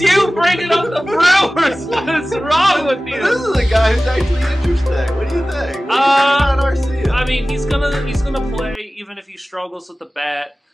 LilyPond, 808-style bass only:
\new Staff \with { instrumentName = "808-style bass" } { \clef bass \time 4/4 \key c \major \tempo 4 = 137 r1 | r1 | c,8 c,4 c,4 c,4.~ | c,4 r4. c,4. |
d,,8 d,,4 d,,4 d,,4. | }